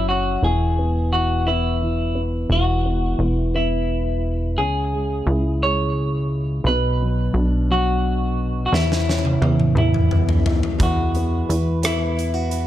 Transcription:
Already playing: analog synth bass F#1, upright piano F#3 C#4
0.09 upright piano C#4, clean electric guitar F#4
0.42 analog synth bass E1, upright piano E3, clean electric guitar G#4
0.79 upright piano B3
1.13 upright piano E3, clean electric guitar F#4
1.47 upright piano B3, clean electric guitar E4
1.82 upright piano E3
2.15 upright piano B3
2.49 analog synth bass E1, upright piano E3, clean electric guitar F#4
2.85 upright piano B3
3.19 analog synth bass E1, upright piano E3
3.26 clean electric guitar E4
3.55 upright piano B3, clean electric guitar E4
4.57 analog synth bass C#2, upright piano C#3, clean electric guitar G#4
4.93 upright piano G#3
5.26 analog synth bass C#2, upright piano E4
5.63 upright piano G#3, clean electric guitar C#5
6.64 analog synth bass B1, upright piano B2, clean electric guitar B4
7.01 upright piano F#3
7.34 analog synth bass B1, upright piano D4
7.70 upright piano F#3, clean electric guitar F#4
8.66 clean electric guitar F#4
8.72 analog synth bass E2, upright piano E3, clean electric guitar E4, snare
8.92 snare
9.08 upright piano C#4, snare
9.25 high tom
9.42 analog synth bass E2, upright piano E3, high tom
9.60 mid tom
9.75 analog synth bass E2, upright piano E3, clean electric guitar E4, mid tom
9.94 mid tom
10.11 upright piano B3, mid tom
10.29 floor tom
10.46 upright piano E3, floor tom
10.63 floor tom
10.78 analog synth bass E2, upright piano E3, steel-string acoustic guitar G#3 B4, kick, closed hi-hat
10.83 clean electric guitar F#4
11.14 steel-string acoustic guitar B3, upright piano B3, closed hi-hat
11.49 analog synth bass E2, upright piano E3, steel-string acoustic guitar B4, closed hi-hat
11.82 steel-string acoustic guitar B3, upright piano B3, clean electric guitar E4, cross-stick, closed hi-hat
12.17 steel-string acoustic guitar E4, closed hi-hat
12.34 steel-string acoustic guitar F#4
12.51 steel-string acoustic guitar B4, closed hi-hat

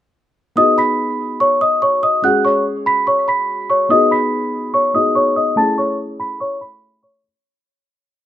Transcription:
0.56 felt piano B3 D#4 F#4 G#4, celesta D#5 D#6
0.78 celesta B5 B6
1.40 celesta C#5 C#6
1.61 celesta D#5 D#6
1.82 celesta C#5 C#6
2.03 celesta D#5 D#6
2.22 felt piano G#3 C#4 F#4 G#4, celesta F#5 F#6
2.45 celesta C#5 C#6
2.86 celesta B5 B6
3.07 celesta C#5 C#6
3.28 celesta B5 B6
3.70 celesta C#5 C#6
3.89 felt piano B3 D#4 F#4 G#4, celesta D#5 D#6
4.11 celesta B5 B6
4.74 celesta C#5 C#6
4.94 felt piano B3 D#4 F#4 G#4, celesta D#5 D#6
5.15 celesta C#5 C#6
5.36 celesta D#5 D#6
5.56 felt piano A3 C#4 E4 G#4, celesta A5 A6
5.78 celesta C#5 C#6
6.20 celesta B5 B6
6.40 celesta C#5 C#6
6.61 celesta B5 B6
7.03 celesta C#5 C#6

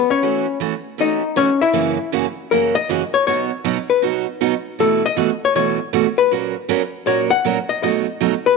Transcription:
Already playing: hollow-body jazz guitar B3 B4
0.10 hollow-body jazz guitar C#4 C#5
0.23 steel-string acoustic guitar E3 A3 C#4 F#4
0.60 steel-string acoustic guitar E3 A3 C#4 F#4
0.98 steel-string acoustic guitar E3 A3 C#4 F#4, hollow-body jazz guitar D#4 D#5
1.36 steel-string acoustic guitar E3 A3 C#4 F#4, hollow-body jazz guitar C#4 C#5
1.61 hollow-body jazz guitar E4 E5
1.73 steel-string acoustic guitar F#2 C#3 E3 A#3 C#4 F#4
2.12 steel-string acoustic guitar F#2 C#3 E3 A#3 C#4 F#4
2.51 steel-string acoustic guitar F#2 C#3 E3 A#3 C#4 F#4, hollow-body jazz guitar A#4
2.75 hollow-body jazz guitar D#5
2.89 steel-string acoustic guitar F#2 C#3 E3 A#3 C#4 F#4
3.14 hollow-body jazz guitar C#5
3.27 steel-string acoustic guitar B2 F#3 B3 D#4 F#4, hollow-body jazz guitar C#5
3.64 steel-string acoustic guitar B2 F#3 B3 D#4 F#4
3.90 hollow-body jazz guitar B4
4.02 steel-string acoustic guitar B2 F#3 B3 D#4 F#4
4.41 steel-string acoustic guitar B2 F#3 B3 D#4 F#4
4.79 steel-string acoustic guitar B2 E3 A3 E4 F#4, hollow-body jazz guitar A4
5.06 hollow-body jazz guitar D#5
5.16 steel-string acoustic guitar B2 E3 A3 E4 F#4
5.45 hollow-body jazz guitar C#5
5.55 steel-string acoustic guitar B2 E3 A3 E4 F#4, hollow-body jazz guitar C#5
5.93 steel-string acoustic guitar B2 E3 A3 E4 F#4
6.18 hollow-body jazz guitar B4
6.31 steel-string acoustic guitar A#2 F#3 A#3 C#4 F#4 A#4
6.69 steel-string acoustic guitar A#2 F#3 A#3 C#4 F#4 A#4
7.06 steel-string acoustic guitar A#2 F#3 A#3 C#4 F#4 A#4, hollow-body jazz guitar C#5
7.30 hollow-body jazz guitar F#5
7.44 steel-string acoustic guitar A#2 F#3 A#3 C#4 F#4 A#4
7.69 hollow-body jazz guitar D#5
7.83 steel-string acoustic guitar B2 F#3 A3 D#4 F#4, hollow-body jazz guitar D#5
8.21 steel-string acoustic guitar B2 F#3 A3 D#4 F#4
8.46 hollow-body jazz guitar B4

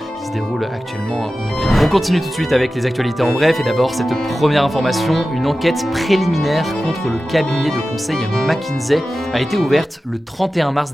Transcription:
0.01 violin D#5
0.08 violin C5
0.15 bass clarinet G2, violin D#5
0.22 violin C5
0.40 hammered dulcimer A3 C4 G4
0.62 bass clarinet C3
0.83 hammered dulcimer G3 C4 E4, clarinet B4, violin B5
1.05 bass clarinet G2, clarinet A4, violin A5
1.27 hammered dulcimer G3 C4 E4, clarinet G4, violin G5
1.48 bass clarinet C3, clarinet C5, violin C6
1.71 hammered dulcimer G3 C4 E4, clarinet B4, violin B5
1.91 bass clarinet G2, clarinet A4, violin A5
2.05 clarinet G4, violin G5
2.15 hammered dulcimer G3 C4 F#4
2.20 violin A5
2.34 bass clarinet E2, clarinet B4, violin B5
2.57 hammered dulcimer G3 B3 E4
2.78 bass clarinet B2
2.99 hammered dulcimer G3 B3 G4
3.20 bass clarinet A2, clarinet A4, violin A5
3.42 hammered dulcimer A3 C4 E4, clarinet B4, violin B5
3.64 bass clarinet B2, clarinet C5, violin C6
3.85 bass clarinet A2, hammered dulcimer A3 C4 E4, clarinet C4, violin C4
3.96 clarinet B3, violin B3
4.06 bass clarinet A2, violin C4, clarinet C4
4.28 clarinet E3, hammered dulcimer A3 C4 E4, violin E4
4.39 violin F#4
4.48 bass clarinet E2, clarinet G3, violin G4
4.69 hammered dulcimer A3, violin A4
4.73 clarinet A3, hammered dulcimer C4 E4
4.79 clarinet F#3, violin F#4
4.93 bass clarinet A2
5.11 hammered dulcimer A3 C4 E4, violin E4
5.15 clarinet E3
5.23 clarinet D#3, violin D#4
5.34 bass clarinet E2, violin C4, clarinet C4
5.55 hammered dulcimer A3 C4 E4, violin C4, clarinet C4
5.67 violin B3, clarinet B3
5.77 bass clarinet A2, violin C4, clarinet C4
5.99 clarinet E3, hammered dulcimer A3 C4 E4, violin E4
6.11 violin F#4
6.20 bass clarinet E2, clarinet G3, violin G4
6.32 violin F#4
6.40 clarinet E3, hammered dulcimer A3 C4 E4, violin E4
6.52 clarinet F#3, violin F#4
6.63 bass clarinet A2, clarinet G3, violin G4
6.73 violin A4
6.83 clarinet G3, hammered dulcimer A3 C4 F#4, violin G4
6.94 clarinet F#3, violin F#4
7.05 bass clarinet E2, clarinet E3, violin E4
7.25 clarinet E3, hammered dulcimer A3 C4 E4, violin E4
7.36 violin D#4
7.46 bass clarinet C3, clarinet E3, violin E4
7.68 hammered dulcimer G3 C4 E4, clarinet G3, violin G4
7.79 clarinet A3, violin A4
7.88 bass clarinet G2
8.10 hammered dulcimer G3 C4 E4, clarinet G3, violin G4
8.19 clarinet F#3 G3, violin F#4
8.30 bass clarinet C3, clarinet G3, violin G4
8.51 hammered dulcimer G3 C4 E4, violin B4
8.60 clarinet C4, violin C5
8.72 bass clarinet G2
8.92 hammered dulcimer G3 C4 E4, violin C4, clarinet C4
9.03 violin B3, clarinet B3
9.13 bass clarinet E2, violin C4
9.17 clarinet C4
9.34 hammered dulcimer G3 B3 E4, violin E4
9.46 violin F#4
9.55 bass clarinet B2, clarinet G3, violin G4
9.68 clarinet F#3, violin F#4
9.76 hammered dulcimer G3 B3 F#4, violin E4

